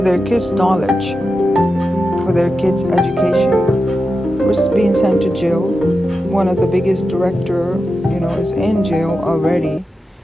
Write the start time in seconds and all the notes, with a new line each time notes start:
Already playing: C2 G3 C4 G4 D#5
0.16 G2
0.34 C4
0.51 G3
0.70 G4
0.89 G2 G5
1.06 C4
1.21 G3
1.39 G4
1.56 F2 A5
1.76 C4
1.93 G3
2.12 F4
2.29 C3
2.47 C4
2.65 G3
2.84 F4
2.98 C3 G5
3.17 C4 D#5
3.33 G3 C5
3.52 F4 A4
3.68 C2 G4
3.87 C4
4.07 G3
4.24 D#4
4.40 G2 C5
4.57 C4 D5
4.72 G3 A#4
4.94 D#4 C5
5.11 G2 A#4
5.31 C4
5.49 G3
5.69 D#4
5.81 F2 A#4
6.04 C4
6.25 G3
6.39 F4
6.57 C3 A4
6.79 C4
6.98 G3
7.15 F4
7.34 C3
7.50 C4
7.70 G3
7.87 F4
8.04 C2 G5
8.21 D#5
8.37 G4
8.57 G2
8.75 G3 D#5
8.93 G5
9.09 D#5
9.26 G4
9.44 C4 D#4 G5
9.64 D#5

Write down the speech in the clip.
their kids' knowledge, for their kids' education, were being sent to jail. One of the biggest director, you know, is in jail already